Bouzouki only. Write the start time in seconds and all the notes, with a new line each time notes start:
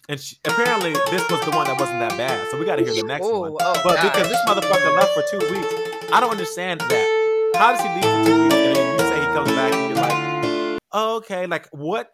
0.45 C#5
0.49 A#4
0.66 A4
0.81 A#4
0.95 C#5
1.06 A4
1.18 A#4
1.29 A4
1.42 G4
1.52 F4
1.65 G4
1.79 F4
2.10 G4
2.28 A4
3.60 F5
3.74 E5
3.89 D5
4.01 E5
4.14 D5
4.24 E5
4.34 F5
4.47 E5
4.62 D5
4.73 C#5
5.01 D5
5.40 A4
5.48 A4
5.55 A4
5.62 A4
5.71 A4
5.77 A4
5.85 A4
5.92 A4
6.01 A4
6.08 A4
6.17 A4
6.24 A4
6.32 A4
6.38 A4
6.80 A#4
6.90 A4
7.54 F4
7.79 G4
8.03 A4
8.26 A#4
8.51 D5
8.75 C#5
8.99 A#4
9.48 A4
9.72 G4
9.97 F4
10.03 G4
10.10 F4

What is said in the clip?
And she, apparently, this was the one that wasn't that bad. So we got to hear the next Ooh, one. Oh, but gosh. because this motherfucker left for two weeks, I don't understand that. How does he leave for two weeks and then you say he comes back and you're like, oh, okay, like what?